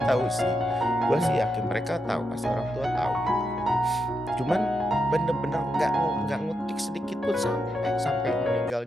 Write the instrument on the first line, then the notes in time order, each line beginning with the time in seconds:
grand piano
0.00 A#1 C#5 G#5
0.19 D#5 F#5
0.39 C#4 F#4 C#5 F5
0.61 F#5
0.70 G#5
0.81 A#3 C#4 F#4 F#5 A#5
1.02 F5 G#5
1.23 A#1 C#5 F#5
1.63 C#4 F#4
2.05 A#3 C#4 F#4
2.44 B1 D#5 G#5
2.84 D#4 F#4 F#5
2.95 G#5
3.05 A#5
3.15 C#6
3.27 G#3 D#4 F#4 G#5 B5
3.58 G#5
3.66 B1 F#5 A#5
4.08 D#4 F#4
4.27 F5 G#5
4.49 G#3 D#4 F#4 D#5 F#5
4.80 G#5
4.91 C#2 F5 A#5
5.32 C#4 F4
5.52 F5 G#5
5.74 G#3 C#4 F4 F#5 A#5
5.94 F5 G#5
6.16 G#2
6.59 C#4 F4
7.03 G#3 C#4 F4
7.23 C#5
7.34 B4
7.43 A#1 F#4 A#4
7.75 C#5
7.85 C#4 F#4 C#5 F#5
8.06 C#5 F5
8.26 F#3 C#4 F#4 B4 D#5
8.46 A#4 C#5